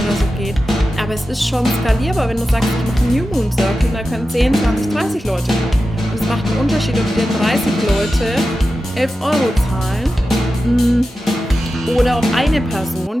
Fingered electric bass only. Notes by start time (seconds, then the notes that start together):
Already playing: E1
0.20 E1
0.69 G#1
1.17 F#1
1.40 A#1
1.88 B1
2.36 B1
2.60 B1
3.32 B1
3.80 E2
4.05 E2
4.51 G#2
5.25 B1
5.72 A1
6.20 A1
6.44 A1
7.16 E2
7.63 E2
7.88 E2
8.13 E2
8.60 E2
8.84 F#2
9.57 B1
10.05 B1
10.17 B1
11.50 E2
11.73 E2
11.99 E2
12.47 E2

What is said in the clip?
oder so geht. Aber es ist schon skalierbar, wenn du sagst, ich mache einen New Moon Circle und da können 10, 20, 30 Leute kommen. Und es macht einen Unterschied, ob dir 30 Leute 11 Euro zahlen mm, oder ob eine Person